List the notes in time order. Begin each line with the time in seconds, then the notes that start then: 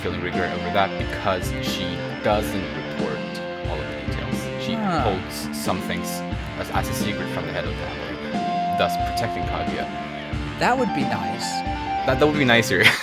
Already playing: A3 D4 F4 A4
0.10 D2 D3 A3
0.32 F2 F3 C4 F4 C5 F5, snare, open hi-hat
0.46 D5
0.54 C5
0.65 F5
0.78 D5
0.91 C5
0.99 D2 D3 A3 D4 F4 A4 D5, kick, open hi-hat
1.42 C3 G3 C4 G4 C5, kick
1.66 D5, snare, open hi-hat
1.77 C5
1.88 A4
1.99 C5
2.09 D2 D3 A3 D4 F4 A4 D5
2.21 C5
2.32 D2 D3 A3 D4 A4, kick, open hi-hat
2.43 C5
2.53 D5
2.63 C5
2.74 D2 D3 A3 A4
2.85 C5
2.97 F2 F3 C4 F4 C5, snare, open hi-hat
3.64 D2 D3 A3 D4 F4 A4, kick, open hi-hat
4.06 C3 G3 C4 G4 C5, kick
4.31 snare, open hi-hat
4.73 D2 D3 A3 D4 F4 A4
4.98 D2 D3 A3 D4, kick, open hi-hat
5.41 D2 D3 A3
5.64 F2 F3 C4 F4 C5, snare, open hi-hat
6.31 D2 D3 A3 D4 F4 A4, kick, open hi-hat
6.74 C3 G3 C4 G4 C5, kick
6.99 D5, snare, open hi-hat
7.11 C5
7.20 A4
7.31 C5
7.40 D2 D3 A3 D4 D5
7.45 F4 A4
7.55 C5
7.64 D2 D3 A3 D4 A4, kick, open hi-hat
7.79 C5
7.89 D5
8.00 C5
8.09 D2 D3 A3
8.14 A4
8.24 C5
8.31 F2 F3 C4 F4 C5 F5, snare, open hi-hat
8.98 F2 F3 A3 C4 D4 F4 A4, kick, open hi-hat
9.41 D2 D3 A3 D4 F4 C5, kick
9.66 snare, open hi-hat
10.31 D2 D3 A3 D4 F4 A4, kick, open hi-hat
10.75 D2 D3 A3 A5
10.89 G5
10.98 F2 F3 C4 F4 C5 D5, snare, open hi-hat
11.10 A5
11.23 G5
11.33 D5
11.43 A5
11.53 G5
11.64 D2 D3 A3 D4 F4 A4 D5, kick, open hi-hat
11.75 A5
11.87 G5
11.98 D5
12.05 G3 C4 G4 C5
12.10 C3 G4 C5, kick
12.33 snare, open hi-hat
12.74 D2 D3 A3 D4 F4 A4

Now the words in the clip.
feeling regret over that because she doesn't report all of the details. She Ah. holds some things as, as a secret from the head of the family, thus protecting Kaguya. That would be nice. That that would be nicer,